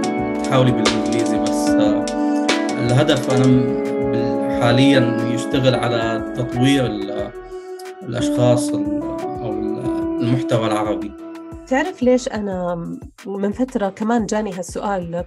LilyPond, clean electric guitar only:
\new Staff \with { instrumentName = "Clean electric guitar" } { \time 4/4 \key a \major \tempo 4 = 147 fis'1 | d'2 e'8 fis'4. | gis'1 | e'2 fis'8 e'4. |
fis'1 | d'2 e'8 fis'4. | e'2. r4 | r1 | }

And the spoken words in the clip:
بتحاولي بالإنجليزي بس. آه، الهدف أنا حاليا اني اشتغل على تطوير ال- الأشخاص ال- أو ال- المحتوى العربي. تعرف ليش أنا من فترة كمان جاني هالسؤال.